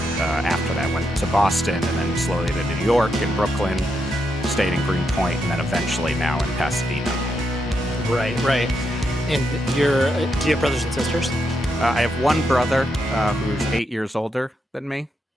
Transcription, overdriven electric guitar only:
Already playing: E3 G#3 B3 E4
0.17 G#3 B3 E4
0.51 E3 G#3 B3 E4
0.83 G#3 B3 E4
1.16 E3 G#3 B3 E4
1.49 G#3 B3 E4
1.82 E3 G#3 B3 E4
2.14 G#3 B3 E4
2.45 C#3 G#3 C#4 E4
2.77 G#3 C#4 E4
3.11 C#3 G#3 C#4 E4
3.44 G#3 C#4 E4
3.76 C#3 G#3 C#4 E4
4.09 G#3 C#4 E4
4.42 C#3 G#3 C#4 E4
4.75 G#3 C#4 E4
5.08 B2 D#3 F#3 B3 D#4
5.40 F#3 B3 D#4
5.73 D#3 F#3 B3 D#4
6.07 F#3 B3 D#4
6.39 B2 D#3 F#3 B3 D#4
6.73 F#3 B3 D#4
7.04 D#3 F#3 B3 D#4
7.38 F#3 B3 D#4
7.71 B2 D#3 F#3 B3 D#4
8.03 F#3 B3 D#4
8.36 D#3 F#3 B3 D#4
8.69 F#3 B3 D#4
9.01 B2 D#3 F#3 B3 D#4
9.34 F#3 B3 D#4
9.67 D#3 F#3 B3 D#4
10.00 F#3 B3 D#4
10.33 E3 G#3 B3 E4
10.67 G#3 B3 E4
10.99 E3 G#3 B3 E4
11.32 G#3 B3 E4
11.63 E3 G#3 B3 E4
11.97 G#3 B3 E4
12.29 E3 G#3 B3 E4
12.63 G#3 B3 E4
12.94 C#3 G#3 C#4 E4
13.27 G#3 C#4 E4
13.59 C#3 G#3 C#4 E4

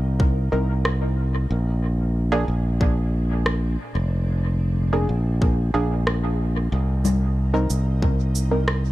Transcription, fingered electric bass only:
Already playing: C2
0.53 C2
1.51 A#1
2.48 A#1
3.95 F1
5.09 A#1
5.74 A#1
6.72 C2
7.70 C2

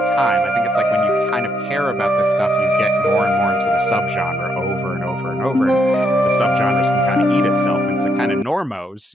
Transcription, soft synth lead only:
Already playing: F5
0.75 D#5
1.99 D5
2.38 D#5
3.18 F5
5.65 C5
5.94 D#5
6.04 D5
6.43 F5
7.23 D5

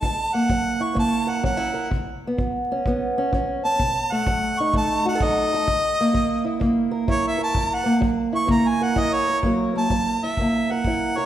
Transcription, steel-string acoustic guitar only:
0.05 F#2
0.34 A#3
0.50 F#3
0.80 E4
0.95 C#3 A#3
1.27 A#4
1.43 F#3 C#4
1.57 E4
1.74 A#4
1.91 C#3
2.27 B3
2.38 F3
2.72 C#4
2.87 G#2 B3
3.18 C#4
3.33 F3 C#4
3.65 C#4
3.79 B2
4.12 A3
4.27 F#3
4.60 D#4
4.74 F#2 A3
5.05 F#4
5.15 A4
5.22 F#3 D#4
5.54 A4
5.67 F#2
6.01 A#3
6.13 F#3
6.45 E4
6.60 C#3 A#3
6.91 A#4
7.08 F#3 E4
7.38 A#4
7.56 F#2
7.86 A#3
8.01 F#3
8.33 E4
8.47 C#3 A#3
8.81 A#4
8.96 F#3 E4
9.29 A#4
9.43 F#2 F#3 A#3 E4 A#4
9.75 A#3
9.91 F#3
10.24 E4
10.40 C#3 A#3
10.71 A#4
10.86 F#3 E4
11.18 A#4

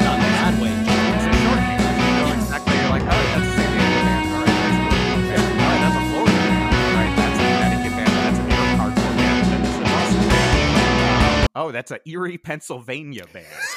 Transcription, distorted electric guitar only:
0.20 B2 F#3 B3
0.88 B2 F#3 B3
1.33 B2 F#3 B3
1.99 B2 F#3 B3
2.67 B2 F#3 B3
3.11 B2 F#3 B3
3.79 B2 F#3 B3
4.47 B2 F#3 B3
4.93 B2 F#3 B3
5.60 B2 F#3 B3
6.26 B2 F#3 B3
6.73 B2 F#3 B3
7.39 B2 F#3 B3
8.06 B2 F#3 B3
8.51 B2 F#3 B3
9.19 B2 F#3 B3
9.85 B2 F#3 B3
10.30 B2 F#3 B3
10.54 D3 A3 D4
10.75 B2 F#3 B3
11.20 D3 A3 D4

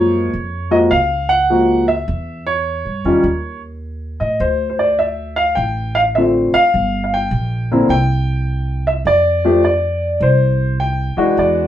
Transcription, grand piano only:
Already playing: F3 G#3 A#3 F4 C#5
0.71 F3 G#3 A#3 F#4 D#5
0.91 F5
1.29 F#5
1.50 F3 G#3 A#3 F#4
1.88 E5
2.47 C#5
3.05 D#3 G3 C#4 F4
4.20 D#5
4.40 C5
4.70 C5
4.79 D5
4.99 E5
5.36 F5
5.55 G5
5.95 F5
6.15 D3 A3 C4 F4 E5
6.54 F5
7.04 F5
7.14 G5
7.71 D3 A#3 C4 E4
7.90 G5
8.87 E5
9.07 D5
9.45 F3 A3 D4 G4
9.65 D5
10.23 C5
10.80 G5
11.17 E3 G#3 D4 F#4
11.39 D5

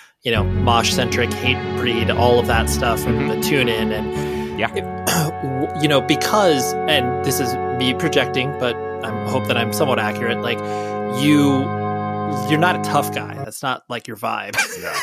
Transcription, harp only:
0.35 F#2
0.54 G#4
0.73 C#4
0.91 C#3
1.09 C#4
1.27 G#4
1.44 C#3
1.63 G#4
1.81 C#4
1.99 C#3
2.16 C#4
2.34 G#4
2.52 D3
2.69 A4
2.87 F#4
3.05 A3
3.23 F#4
3.42 A4
3.60 A3
3.78 A4
3.96 F#4
4.15 A3
4.34 F#4
4.52 A4
4.71 F#2
4.89 A3
5.08 F#4
5.26 A4
5.44 F#4
5.62 A3
5.81 C#3
5.99 A3
6.17 F#4
6.36 A4
6.54 F#4
6.72 A3
6.90 F#2
7.08 C#3
7.26 F#4
7.44 A4
7.62 F#4
7.80 A3
7.98 C#3
8.16 A3
8.34 F#4
8.53 A4
8.70 F#4
8.89 A3
9.07 G#2
9.25 G#3
9.43 F#4
9.61 G#4
9.79 F#4
9.97 G#3
10.15 D#3
10.34 G#3
10.51 F#4
10.70 G#4
10.88 F#4
11.06 G#3
11.23 G#2
11.41 D#3
11.59 F#4
11.77 G#4
11.95 F#4
12.13 G#3
12.31 D#3
12.48 G#3
12.65 F#4
12.84 G#4
13.01 F#4
13.20 G#3
13.37 C#3

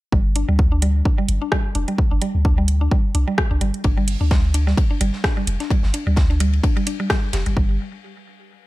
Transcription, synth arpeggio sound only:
0.13 G3
0.36 D4
0.49 G3
0.72 D4
0.82 G3
1.05 D4
1.18 G3
1.42 D4
1.52 G3
1.75 D4
1.88 G3
2.11 D4
2.22 G3
2.45 D4
2.58 G3
2.81 D4
2.91 G3
3.15 D4
3.28 G3
3.51 D4
3.61 G3
3.85 D4
3.97 G3
4.21 D4
4.31 G3
4.54 D4
4.67 G3
4.91 D4
5.01 G3
5.24 D4
5.37 G3
5.60 D4
5.71 G3
5.94 D4
6.07 G3
6.30 D4
6.40 G3
6.64 D4
6.77 G3
6.87 D4
7.00 G3
7.10 G3
7.34 G4
7.46 G3
7.57 G3

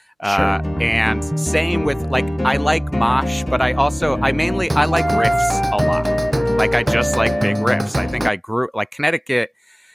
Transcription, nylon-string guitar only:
0.37 D#3 G3 A#3 D4
0.64 G3 A#3 D4
0.92 A#2
1.05 G3 A#3 D4
1.45 D#3 G3 A#3 D4
1.72 G3 A#3 D4
1.99 A#2
2.14 G3 A#3 D4
2.38 G#3 C4 F4
2.54 D3
2.92 G#3 C4 F4
3.07 D3
3.21 G#3 C4 F4
3.46 F3 B3 D#4
3.61 C#3
4.00 F3 B3 D#4
4.15 G#2
4.42 F3 B3 D#4
4.70 D#3 G3 A#3 D4
5.09 G3 A#3 D4
5.24 A#2
5.50 G3 A#3 D4
5.77 D#3 G3 A#3 D4
6.04 G3 A#3 D4
6.32 A#2
6.45 G3 A#3 D4
6.86 D3 G#3 C4 F4
7.25 G#3 C4 F4
7.40 D3
7.67 G#3 C4 F4
7.93 C#3 F3 B3 D#4
8.20 F3 B3 D#4

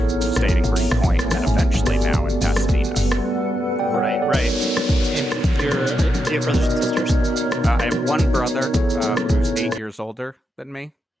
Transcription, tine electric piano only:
Already playing: B3 E4 G#4 A4 C#5
1.85 B3 F#4 G4 A4 D5
3.79 D5 G5
3.94 C#5 F#5
4.22 A4 D5
4.33 B3 D#4 F#4 A#4 C#5
6.53 B3 D#4 F#4 A#4 D5
6.62 D#5
7.92 B3 D#4 F#4 A#4 C#5
8.74 B3 E4 G#4 A4 C#5

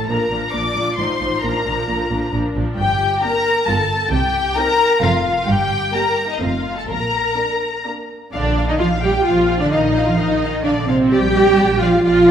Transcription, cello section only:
0.08 A#2
0.30 A#2
0.53 A#2
0.75 A#2
0.98 A2
1.21 A2
1.43 A#2
1.66 A#2
1.88 A#2
2.10 A#2
2.33 A#2
2.55 A#2
2.77 G2
3.67 G2
4.12 C3
5.02 F2
5.48 G2
6.41 F2
6.89 A#2
8.34 D3
8.68 D#3
8.80 F3
9.04 G3
9.27 F3
9.61 D3
9.72 D#3
10.07 F3
10.18 D#3
10.64 D3
10.88 C3
11.12 G3
11.81 F3
12.03 F3

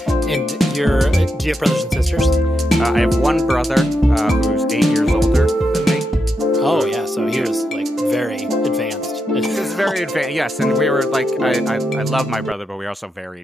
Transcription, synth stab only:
Already playing: A3 D4 F4 E5
0.06 A3 D4 F4 C5
0.85 A3 D4 F4
0.89 A4
2.16 A3 C4 E4
2.20 C5
2.96 A3 C4 E4 E5
4.27 A3 C4 E4 C5
5.06 A3 C4 E4 A4
6.37 A3 D4 F4
6.42 C5
7.17 A3 D4 F4
7.21 E5
8.48 A3 D4 F4
8.52 C5
9.27 A3 D4 F4
9.31 A4
10.59 D3 A3 C4 E4 C5
11.38 D3 A3 C4 E4 E5

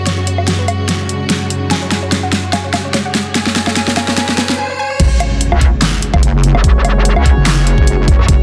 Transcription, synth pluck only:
0.07 C#5
0.18 F#4
0.27 C#5
0.38 F#4
0.48 F#4
0.59 B4
1.71 G#5
1.82 C#5
1.91 G#5
2.03 C#5
2.12 C#5
2.23 F#5
2.53 G#5
2.64 C#5
2.74 G#5
2.85 C#5
2.94 C#5
3.05 F#5
3.35 G#5
3.46 C#5
3.56 G#5
3.67 C#5
3.76 G#5
3.88 C#5
3.97 G#5
4.08 C#5
4.17 G#5
4.29 C#5
4.38 G#5
4.49 C#5
4.59 G#5
4.70 C#5
4.79 G#5
4.90 C#5

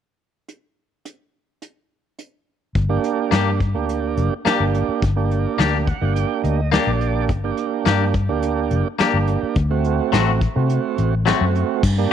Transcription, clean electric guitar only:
3.31 A#3 D4 G4
4.45 A#3 D4 G4
5.59 A#3 D4 G4
6.72 A#3 D4 G4
7.86 A#3 D4 G4
8.99 A#3 D4 G4
10.12 F#3 A3 C4 F#4
11.26 F#3 A3 C4 F#4

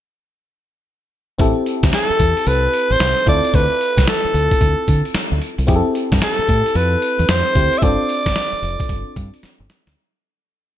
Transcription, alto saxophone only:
1.95 A4
2.48 B4
2.92 C5
3.29 D5
3.55 B4
4.09 A4
6.23 A4
6.77 B4
7.30 C5
7.78 E5
7.83 D5

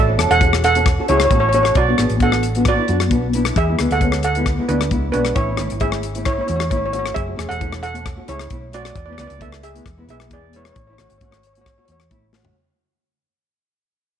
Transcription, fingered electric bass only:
Already playing: A1
0.18 E1
0.30 E1
1.09 C#2
1.31 A1
1.76 B1
1.98 A1
2.10 A1
2.89 F#2
3.11 B1
3.56 E2
3.79 D2
3.90 D2
4.69 D2
4.91 C#2
5.15 B1
5.36 A1
5.59 G#1
5.72 G#1
6.49 E2
6.71 G#1
7.16 F#1
7.38 E1
7.50 E1
8.28 C#2
8.51 B1
8.95 E1
9.19 C#2
9.31 C#2
9.86 E1
10.09 B1
10.31 E1
10.76 A1
10.99 G#1
11.11 G#1
11.89 E2
12.11 A1

